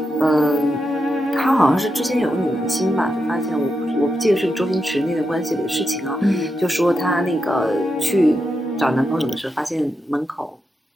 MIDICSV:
0, 0, Header, 1, 3, 480
1, 0, Start_track
1, 0, Key_signature, -6, "minor"
1, 0, Tempo, 1224490
1, 39, Time_signature, 4, 2, 24, 8
1, 3685, End_track
2, 0, Start_track
2, 0, Title_t, "Ambient pad"
2, 0, Program_c, 0, 92
2, 0, Note_on_c, 0, 63, 69
2, 0, Note_on_c, 0, 70, 72
2, 0, Note_on_c, 0, 78, 70
2, 3685, Note_off_c, 0, 63, 0
2, 3685, Note_off_c, 0, 70, 0
2, 3685, Note_off_c, 0, 78, 0
2, 3685, End_track
3, 0, Start_track
3, 0, Title_t, "Horsehead fiddle"
3, 0, Program_c, 1, 110
3, 44, Note_on_c, 1, 61, 96
3, 766, Note_on_c, 1, 59, 70
3, 772, Note_off_c, 1, 61, 0
3, 1013, Note_on_c, 1, 58, 79
3, 1019, Note_off_c, 1, 59, 0
3, 1483, Note_off_c, 1, 58, 0
3, 1485, Note_on_c, 1, 58, 65
3, 1826, Note_off_c, 1, 58, 0
3, 2684, Note_on_c, 1, 61, 61
3, 2906, Note_off_c, 1, 61, 0
3, 2918, Note_on_c, 1, 61, 76
3, 3168, Note_on_c, 1, 59, 67
3, 3174, Note_off_c, 1, 61, 0
3, 3413, Note_on_c, 1, 58, 68
3, 3419, Note_off_c, 1, 59, 0
3, 3685, Note_off_c, 1, 58, 0
3, 3685, End_track
0, 0, End_of_file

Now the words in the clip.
嗯、他好像是之前有个女明星吧，就发现我不我不记得是不是周星驰那段关系里的事情啊，嗯就说她那个去找男朋友的时候，发现门口